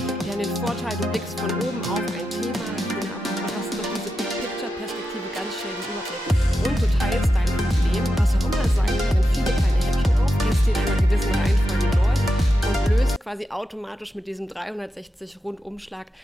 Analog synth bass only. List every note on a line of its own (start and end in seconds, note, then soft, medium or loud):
6.30 6.63 F1 loud
6.65 6.98 F1 loud
7.00 7.10 F1 loud
7.12 7.56 F1 loud
7.59 8.15 F1 loud
8.17 8.50 F1 loud
8.53 8.85 F1 loud
8.88 8.97 F1 loud
9.00 9.44 F1 loud
9.46 10.03 F1 loud
10.05 10.38 G1 loud
10.40 10.73 G1 loud
10.75 10.85 G1 loud
10.87 11.31 G1 medium
11.34 11.90 G1 loud
11.92 12.25 G1 loud
12.28 12.60 G1 loud
12.63 12.72 G1 loud
12.74 13.16 G1 medium